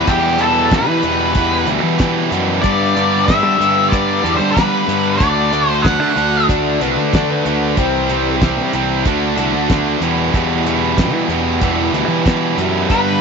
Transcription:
0.07 distorted electric guitar E2 B2 E3 G3 B3 G4, fingered electric bass E2, lead electric guitar G4, kick, closed hi-hat
0.38 distorted electric guitar E2 B2 E3 G3 B3 G4, lead electric guitar A4, closed hi-hat
0.71 distorted electric guitar E2 B2 E3 G3 B3 G4, kick, snare, closed hi-hat
0.76 lead electric guitar B4
0.87 fingered electric bass E3
1.02 fingered electric bass E2, distorted electric guitar E2 B2 E3 G3 B3 G4, closed hi-hat
1.34 distorted electric guitar E2 B2 E3 G3 B3 G4, kick, closed hi-hat
1.66 fingered electric bass D2, distorted electric guitar E2 B2 E3 G3 B3 G4, closed hi-hat
1.83 fingered electric bass E3
1.99 distorted electric guitar E2 B2 E3 G3 B3 G4, kick, snare, closed hi-hat
2.30 distorted electric guitar E2 B2 E3 G3 B3 G4, fingered electric bass F#2, closed hi-hat
2.62 distorted electric guitar G2 D3 G3 B3 D4 G4, fingered electric bass G2, lead electric guitar D5, kick, closed hi-hat
2.95 distorted electric guitar G2 D3 G3 B3 D4 G4, closed hi-hat
3.24 distorted electric guitar G2 D3 G3 B3 D4 G4, lead electric guitar E5, kick
3.29 snare, closed hi-hat
3.43 fingered electric bass G3
3.58 distorted electric guitar G2 D3 G3 B3 D4 G4, fingered electric bass G2, closed hi-hat
3.89 distorted electric guitar G2 D3 G3 B3 D4, lead electric guitar D5, kick, closed hi-hat
3.93 distorted electric guitar G4
4.23 fingered electric bass E2, distorted electric guitar G2 D3 G3 B3 D4 G4, closed hi-hat
4.36 fingered electric bass G3, lead electric guitar C5
4.52 distorted electric guitar G2, lead electric guitar B4
4.56 distorted electric guitar D3 G3 B3 D4 G4, kick, snare, closed hi-hat
4.87 distorted electric guitar G2 D3 G3 B3 D4 G4, fingered electric bass G2, closed hi-hat
5.17 fingered electric bass D2, distorted electric guitar D3 A3 D4 F#4, lead electric guitar D5, kick, closed hi-hat
5.52 distorted electric guitar D3 A3 D4 F#4, closed hi-hat
5.69 lead electric guitar C5
5.82 distorted electric guitar D3 A3 D4 F#4, lead electric guitar F#5, kick, snare, closed hi-hat
6.00 fingered electric bass D3
6.16 fingered electric bass D2, distorted electric guitar D3 A3 D4 F#4, closed hi-hat
6.49 distorted electric guitar D3 A3 D4 F#4, electric slide guitar D5, kick, closed hi-hat
6.80 fingered electric bass C2, distorted electric guitar D3 A3 D4 F#4, electric slide guitar B4, closed hi-hat
6.97 fingered electric bass D3
7.13 distorted electric guitar D3 A3 D4 F#4, electric slide guitar D5, kick, snare, closed hi-hat
7.30 electric slide guitar B4
7.45 fingered electric bass D2, distorted electric guitar D3 A3 D4 F#4, closed hi-hat
7.77 fingered electric bass C2, distorted electric guitar C3 E3 G3 C4 G4, electric slide guitar C5, kick, closed hi-hat
8.09 distorted electric guitar C3 E3 G3 C4 G4, closed hi-hat
8.41 distorted electric guitar C3 E3 G3 C4 G4, kick, snare, closed hi-hat
8.57 fingered electric bass C3
8.73 fingered electric bass C2, distorted electric guitar C3 E3 G3 C4 G4, closed hi-hat
9.05 fingered electric bass D2, distorted electric guitar D3 A3 D4 F#4, kick, closed hi-hat
9.36 fingered electric bass C2, distorted electric guitar D3 A3 D4 F#4, closed hi-hat
9.53 fingered electric bass D2
9.69 distorted electric guitar D3 A3 D4 F#4, kick, snare, closed hi-hat
10.00 fingered electric bass E2, distorted electric guitar E2 B2 E3 G3 B3 G4, closed hi-hat
10.33 distorted electric guitar E2 B2 E3 G3 B3 G4, fingered electric bass E2, kick, closed hi-hat
10.65 distorted electric guitar E2 B2 E3 G3 B3 G4, closed hi-hat
10.96 distorted electric guitar E2 B2 E3 G3 B3 G4, kick, snare, closed hi-hat
11.12 fingered electric bass E3
11.28 fingered electric bass E2, distorted electric guitar E2 B2 E3 G3 B3 G4, closed hi-hat
11.61 distorted electric guitar E2 B2 E3 G3 B3 G4, kick, closed hi-hat
11.93 fingered electric bass D2, distorted electric guitar E2 B2 E3 G3 B3 G4, closed hi-hat
12.08 fingered electric bass E3
12.25 distorted electric guitar E2 B2 E3 G3 B3 G4, kick, snare, closed hi-hat
12.57 distorted electric guitar E2 B2 E3 G3 B3 G4, fingered electric bass F#2, closed hi-hat
12.89 distorted electric guitar G2 D3 G3 B3 D4 G4, fingered electric bass G2, lead electric guitar B4, kick, closed hi-hat

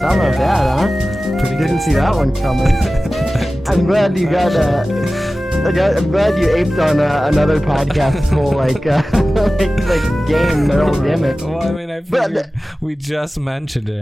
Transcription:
Already playing: vibraphone F#4 A#4 C5 D#5, flute F5
0.09 upright bass C#2, nylon-string guitar C#3 G3 C4 F4, vibraphone D#4 F4 C5, kick, cross-stick, closed hi-hat, shaker
0.13 flute D#5, vibraphone D#5
0.32 closed hi-hat, shaker
0.36 flute G#5
0.54 closed hi-hat, shaker
0.77 nylon-string guitar G3 C4 F4, kick, cross-stick, closed hi-hat, shaker
0.82 flute D#5
1.00 upright bass G#1, nylon-string guitar G#2, kick, closed hi-hat, shaker
1.23 nylon-string guitar G3 C4 F4, closed hi-hat, shaker
1.33 flute F5
1.45 cross-stick, closed hi-hat, shaker
1.64 flute G5, kick, closed hi-hat, shaker
1.69 nylon-string guitar C#4 F4 A#4
1.88 upright bass G1, vibraphone F4, kick, closed hi-hat, shaker
1.92 nylon-string guitar G3, vibraphone A#4 C#5, flute D#5
2.13 flute F5, closed hi-hat, shaker
2.35 cross-stick, closed hi-hat, shaker
2.40 flute G5
2.58 nylon-string guitar A#3 C#4 E4, kick, closed hi-hat, shaker
2.81 upright bass C2, nylon-string guitar C3, vibraphone G4 A#4, flute E5, kick, snare, shaker
2.85 vibraphone C#5
3.04 nylon-string guitar A#3 C#4 E4, shaker
3.10 flute E5, snare
3.26 snare, shaker
3.41 snare
3.49 shaker
3.69 upright bass D2, nylon-string guitar D3, vibraphone F4 G4, kick, cross-stick, closed hi-hat, shaker
3.73 nylon-string guitar G3 C4 F4, vibraphone C5 E5
3.94 closed hi-hat, shaker
4.17 closed hi-hat, shaker
4.39 nylon-string guitar G3 C4 F4, flute D5, kick, cross-stick, closed hi-hat, shaker
4.61 upright bass A1, nylon-string guitar A2, kick, closed hi-hat, shaker
4.84 nylon-string guitar G3 C4 F4, closed hi-hat, shaker
4.88 flute C5
5.06 vibraphone F4 G4 C5 E5, cross-stick, closed hi-hat, shaker
5.12 flute D5
5.29 kick, closed hi-hat, shaker
5.34 flute C5
5.49 upright bass D2, nylon-string guitar D3 F#3 C4, vibraphone F#4 A4, kick, closed hi-hat, shaker
5.53 nylon-string guitar D#4, vibraphone D#4 C5
5.75 closed hi-hat, shaker
5.97 nylon-string guitar F#3 C4 D#4, cross-stick, closed hi-hat, shaker
6.20 flute D5, kick, closed hi-hat, shaker
6.42 upright bass A1, nylon-string guitar A2, kick, closed hi-hat, shaker
6.64 nylon-string guitar F#3 C4 D#4, closed hi-hat, shaker
6.69 flute C5
6.87 cross-stick, closed hi-hat, shaker
6.91 flute D5
7.09 nylon-string guitar A#3 F4 A4, flute C5, kick, closed hi-hat, shaker
7.30 upright bass G1, nylon-string guitar G3, vibraphone F4 A4, kick, cross-stick, closed hi-hat, shaker
7.36 vibraphone D5
7.55 closed hi-hat, shaker
7.77 closed hi-hat, shaker
8.00 nylon-string guitar A#3 F4 A4, kick, cross-stick, closed hi-hat, shaker
8.23 upright bass D2, nylon-string guitar D3, kick, closed hi-hat, shaker
8.46 nylon-string guitar A#3 F4 A4, closed hi-hat, shaker
8.69 cross-stick, closed hi-hat, shaker
8.91 kick, closed hi-hat, shaker
9.11 upright bass F1, nylon-string guitar F3 G#3 D#4 G4, vibraphone G4, kick, closed hi-hat, shaker
9.16 vibraphone C5 D#5
9.37 flute D5, closed hi-hat, shaker
9.58 nylon-string guitar G#3 D#4 G4, cross-stick, closed hi-hat, shaker
9.64 flute C5
9.81 kick, closed hi-hat, shaker
9.86 flute A#4
10.02 upright bass A#1, nylon-string guitar A#2 G#3 B3 D4, vibraphone F4 G#4 B4, kick, closed hi-hat, shaker
10.08 flute B4, vibraphone D5
10.26 nylon-string guitar G#3 B3 D4, closed hi-hat, shaker
10.31 flute A#4
10.49 cross-stick, closed hi-hat, shaker
10.54 flute G#4
10.71 nylon-string guitar G3 C4 F4, kick, closed hi-hat, shaker
10.76 flute F#4
10.91 upright bass D#2, nylon-string guitar D#3, vibraphone F4 G4 A#4, kick, cross-stick, closed hi-hat, shaker
10.97 flute G4, vibraphone C5
11.16 closed hi-hat, shaker
11.21 flute C5
11.38 closed hi-hat, shaker
11.61 nylon-string guitar G3 C4 F4, kick, cross-stick, closed hi-hat, shaker

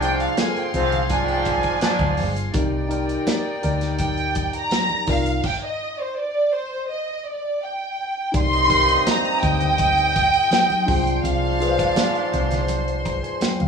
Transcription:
Already playing: fingered electric bass C2, trombone section G#2 F3 D4, tine electric piano F4 G#4 C5, string section G#4 F5 C6
0.00 tine electric piano D4 F4 G#4 C5, violin section G5, closed hi-hat
0.20 violin section F5, closed hi-hat
0.37 trombone section F2 D3 A#3, violin section G#5, snare, closed hi-hat, high conga
0.56 violin section G5, closed hi-hat
0.73 fingered electric bass C2, trombone section G#2 F3 C4, tine electric piano D4 F4 G#4 C5, violin section F5, closed hi-hat
0.92 closed hi-hat, low conga
1.09 trombone section G#2 F3 D4, violin section G#5, kick, closed hi-hat, muted conga
1.27 violin section G5, closed hi-hat
1.45 violin section G#5, kick, closed hi-hat, muted conga
1.63 kick, closed hi-hat
1.81 trombone section G#2 F3 D4, snare, closed hi-hat, high conga
1.99 fingered electric bass D2, kick, closed hi-hat, high conga
2.17 fingered electric bass G1, open hi-hat
2.36 closed hi-hat
2.53 fingered electric bass C2, tine electric piano D#4 G4 A#4 D5, string section D#4 D5 G5, kick, closed hi-hat, muted conga
2.89 tine electric piano D#4 G4 A#4 D5, closed hi-hat
3.09 closed hi-hat
3.27 snare, closed hi-hat, high conga
3.62 fingered electric bass D2, tine electric piano D#4 G4 A#4 D5, closed hi-hat
3.81 snare, closed hi-hat
3.99 violin section G5, kick, closed hi-hat, muted conga
4.18 closed hi-hat
4.35 kick, closed hi-hat, muted conga
4.53 violin section A#5, closed hi-hat
4.71 snare, closed hi-hat, high conga
4.90 high conga
5.07 fingered electric bass C2, tine electric piano D#4 F4 A#4 D5, violin section F5, kick, open hi-hat
5.26 closed hi-hat
5.43 violin section G5, kick, crash
5.64 violin section D#5
6.00 violin section C5
6.18 violin section D5
6.53 violin section C5
6.91 violin section D#5
7.26 violin section D5
7.64 violin section G5
8.32 fingered electric bass C2, trombone section G2 C4 D#4, tine electric piano D#4 G4 A#4 D5, string section D#5 D#6, kick, closed hi-hat, muted conga
8.37 violin section C6
8.53 closed hi-hat
8.68 tine electric piano D#4 G4 A#4 D#5, kick, closed hi-hat, muted conga
8.88 closed hi-hat
9.07 violin section A#5, snare, closed hi-hat, high conga
9.25 closed hi-hat
9.43 fingered electric bass D2, violin section G5, kick, closed hi-hat
9.61 closed hi-hat, low conga
9.78 kick, closed hi-hat, muted conga
9.98 closed hi-hat
10.16 kick, closed hi-hat, muted conga
10.33 closed hi-hat
10.51 snare, closed hi-hat, high conga
10.70 closed hi-hat, high conga
10.86 fingered electric bass C2, trombone section G#2 F3 D4, tine electric piano D4 F4 G#4 C5, string section C5 C6, kick, open hi-hat
11.07 closed hi-hat
11.24 fingered electric bass C2, violin section F5, closed hi-hat, muted conga
11.59 tine electric piano D4 F4 G#4 B4, closed hi-hat, muted conga
11.69 tine electric piano C5
11.79 kick, closed hi-hat
11.96 snare, closed hi-hat, high conga
12.15 closed hi-hat
12.34 fingered electric bass C2, closed hi-hat
12.51 snare, closed hi-hat, low conga
12.68 closed hi-hat, muted conga
12.88 closed hi-hat
13.05 tine electric piano A#5, kick, closed hi-hat, muted conga
13.23 tine electric piano G#5, closed hi-hat
13.41 tine electric piano G5, snare, closed hi-hat, high conga
13.60 fingered electric bass D2, tine electric piano F5, closed hi-hat, high conga

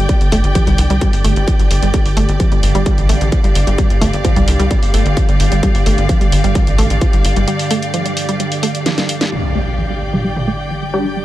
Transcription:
Already playing: ambient pad G2 D3, string section G4 D5 G5
0.09 synth arpeggio sound G3, kick, closed hi-hat
0.21 analog synth bass G1, closed hi-hat
0.32 analog synth bass G1, synth arpeggio sound A3, kick, open hi-hat
0.44 analog synth bass G1, closed hi-hat
0.55 synth arpeggio sound F3, kick, closed hi-hat
0.67 analog synth bass C2, synth arpeggio sound G3, closed hi-hat
0.78 analog synth bass C2, open hi-hat
0.90 analog synth bass C2, synth arpeggio sound G3, closed hi-hat
1.01 synth arpeggio sound G3, kick, closed hi-hat
1.13 analog synth bass G1, open hi-hat
1.24 analog synth bass G1, synth arpeggio sound A3, open hi-hat
1.36 analog synth bass G1, closed hi-hat
1.48 synth arpeggio sound F3, kick, closed hi-hat
1.59 analog synth bass G1, synth arpeggio sound G3, closed hi-hat
1.71 analog synth bass G1, open hi-hat
1.82 analog synth bass G1, synth arpeggio sound G3, closed hi-hat
1.94 synth arpeggio sound G3, kick, closed hi-hat
2.05 analog synth bass G1, open hi-hat
2.17 analog synth bass G1, synth arpeggio sound A3, open hi-hat
2.29 analog synth bass G1, closed hi-hat
2.40 synth arpeggio sound F3, kick, closed hi-hat
2.52 analog synth bass G1, synth arpeggio sound G3, closed hi-hat
2.61 analog synth bass G1, string section F5, open hi-hat
2.75 analog synth bass G1, synth arpeggio sound G3, closed hi-hat
2.86 synth arpeggio sound G3, kick, closed hi-hat
2.98 analog synth bass A1, closed hi-hat
3.09 analog synth bass A1, synth arpeggio sound A3, open hi-hat
3.21 analog synth bass A1, closed hi-hat
3.32 synth arpeggio sound F3, kick, closed hi-hat
3.44 analog synth bass G1, synth arpeggio sound G3, closed hi-hat
3.55 analog synth bass G1, open hi-hat
3.67 analog synth bass G1, synth arpeggio sound G3, closed hi-hat
3.78 synth arpeggio sound G3, kick, closed hi-hat
3.90 analog synth bass G1, closed hi-hat
4.01 analog synth bass G1, synth arpeggio sound A3, kick, open hi-hat
4.13 analog synth bass G1, closed hi-hat
4.25 synth arpeggio sound F3, kick, closed hi-hat
4.36 analog synth bass C2, synth arpeggio sound G3, closed hi-hat
4.48 analog synth bass C2, open hi-hat
4.59 analog synth bass C2, synth arpeggio sound G3, closed hi-hat
4.71 synth arpeggio sound G3, kick, closed hi-hat
4.82 analog synth bass G1, open hi-hat
4.94 analog synth bass G1, synth arpeggio sound A3, open hi-hat
5.06 analog synth bass G1, closed hi-hat
5.17 synth arpeggio sound F3, kick, closed hi-hat
5.29 analog synth bass G1, synth arpeggio sound G3, closed hi-hat
5.40 analog synth bass G1, open hi-hat
5.52 analog synth bass G1, synth arpeggio sound G3, closed hi-hat
5.63 synth arpeggio sound G3, kick, closed hi-hat
5.75 analog synth bass G1, open hi-hat
5.86 analog synth bass G1, synth arpeggio sound A3, open hi-hat
5.98 analog synth bass G1, closed hi-hat
6.09 synth arpeggio sound F3, kick, closed hi-hat
6.21 analog synth bass G1, synth arpeggio sound G3, closed hi-hat
6.32 analog synth bass G1, open hi-hat
6.44 analog synth bass G1, synth arpeggio sound G3, closed hi-hat
6.55 synth arpeggio sound G3, kick, closed hi-hat
6.67 analog synth bass A1, closed hi-hat
6.78 analog synth bass A1, synth arpeggio sound A3, open hi-hat
6.90 analog synth bass A1, closed hi-hat
7.01 synth arpeggio sound F3, kick, closed hi-hat
7.13 analog synth bass G1, synth arpeggio sound G3, closed hi-hat
7.25 analog synth bass G1, open hi-hat
7.36 analog synth bass G1, synth arpeggio sound G3, closed hi-hat
7.48 synth arpeggio sound G3, closed hi-hat
7.59 open hi-hat
7.71 synth arpeggio sound A3, open hi-hat
7.82 closed hi-hat
7.94 synth arpeggio sound F3, closed hi-hat
8.06 synth arpeggio sound G3, closed hi-hat
8.17 open hi-hat
8.29 synth arpeggio sound G3, closed hi-hat
8.40 synth arpeggio sound G3, closed hi-hat
8.52 open hi-hat
8.63 synth arpeggio sound A3, open hi-hat
8.75 closed hi-hat
8.86 synth arpeggio sound F3, snare, closed hi-hat
8.98 synth arpeggio sound G3, snare, closed hi-hat
9.09 open hi-hat
9.21 synth arpeggio sound G3, snare, closed hi-hat
9.32 ambient pad G2 D3, synth arpeggio sound G3, impact
9.48 string section G5
9.55 synth arpeggio sound A3
9.78 synth arpeggio sound F3
9.90 synth arpeggio sound G3
10.13 synth arpeggio sound G3, mid tom
10.24 synth arpeggio sound G3
10.36 mid tom
10.47 synth arpeggio sound A3
10.71 synth arpeggio sound F3
10.82 synth arpeggio sound G3
10.94 synth stab G3 D4 G4
11.05 synth arpeggio sound G3
11.17 synth arpeggio sound G3

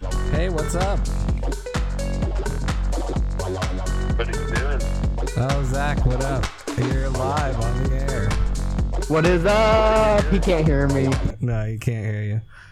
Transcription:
0.02 shaker
0.11 fm bass F#1, synth pluck F#4, open hi-hat, ride, shaker
0.25 synth pluck F#4, shaker
0.35 fm bass F#1, kick, shaker
0.49 shaker
0.58 fm bass E1, synth pluck A4, cross-stick, open hi-hat, ride, shaker
0.72 fm bass F#1, synth pluck A4, shaker
0.81 kick, clap, shaker
0.96 shaker
1.05 fm bass F#1, open hi-hat, ride, shaker
1.19 shaker
1.29 kick, shaker
1.43 wobble bass F#1, shaker
1.52 cross-stick, open hi-hat, ride, shaker
1.66 synth pluck B4, shaker
1.75 fm bass F#1, kick, clap, shaker
1.90 shaker
1.99 synth pluck C#5, open hi-hat, ride, shaker
2.13 shaker
2.22 wobble bass A1, kick, shaker
2.36 clap, shaker
2.46 fm bass E1, cross-stick, open hi-hat, ride, shaker
2.60 fm bass F#1, shaker
2.69 kick, clap, shaker
2.83 shaker
2.92 wobble bass F#1, open hi-hat, ride, shaker
3.07 shaker
3.16 fm bass F#1, kick, shaker
3.30 shaker
3.39 wobble bass F#2, cross-stick, open hi-hat, ride, shaker
3.54 shaker
3.63 kick, clap, shaker
3.77 shaker
3.86 fm bass F#1, synth pluck F#4, open hi-hat, ride, shaker
4.00 synth pluck F#4, shaker
4.10 fm bass F#1, kick, shaker
4.24 shaker
4.33 fm bass E1, synth pluck A4, cross-stick, open hi-hat, ride, shaker
4.47 fm bass F#1, synth pluck A4, shaker
4.56 kick, clap, shaker
4.71 shaker
4.80 fm bass F#1, synth pluck C#5, open hi-hat, ride, shaker
4.94 shaker
5.04 kick, shaker
5.18 wobble bass F#1, shaker
5.27 synth pluck B4, cross-stick, open hi-hat, ride, shaker
5.41 shaker
5.50 fm bass F#1, kick, clap, shaker
5.65 shaker
5.74 open hi-hat, ride, shaker
5.88 shaker
5.97 wobble bass F#1, kick, shaker
6.11 clap, shaker
6.21 cross-stick, open hi-hat, ride, shaker
6.35 fm bass F#1, shaker
6.44 clap, shaker
6.59 shaker
6.68 snare, open hi-hat, ride, shaker
6.82 snare, shaker
6.91 fm bass F#1, kick, crash, shaker
7.05 shaker
7.14 wobble bass F#2, cross-stick, open hi-hat, ride, shaker
7.29 shaker
7.38 kick, clap, shaker
7.52 shaker
7.61 fm bass F#1, synth pluck F#4, open hi-hat, ride, shaker
7.75 synth pluck F#4, shaker
7.85 fm bass F#1, kick, shaker
7.99 shaker
8.08 fm bass E1, synth pluck A4, cross-stick, open hi-hat, ride, shaker
8.22 fm bass F#1, synth pluck A4, shaker
8.31 kick, clap, shaker
8.46 shaker
8.55 fm bass F#1, open hi-hat, ride, shaker
8.69 shaker
8.79 kick, shaker
8.93 wobble bass F#1, shaker
9.02 cross-stick, open hi-hat, ride, shaker
9.16 synth pluck B4, shaker
9.25 fm bass F#1, kick, clap, shaker
9.40 shaker
9.49 synth pluck C#5, open hi-hat, ride, shaker
9.63 shaker
9.72 wobble bass A1, kick, shaker
9.86 clap, shaker
9.96 fm bass E1, cross-stick, open hi-hat, ride, shaker
10.10 fm bass F#1, shaker
10.19 kick, clap, shaker
10.34 shaker
10.43 wobble bass F#1, open hi-hat, ride, shaker
10.57 shaker
10.66 fm bass F#1, kick, shaker
10.80 shaker
10.89 wobble bass F#2, cross-stick, open hi-hat, ride, shaker
11.04 shaker
11.13 kick, clap, shaker
11.27 shaker

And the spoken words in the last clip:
Hey, what's up? What are you doing? Oh, Zach, what up? You're live on the air. What is up? He can't hear me. No, he can't hear you.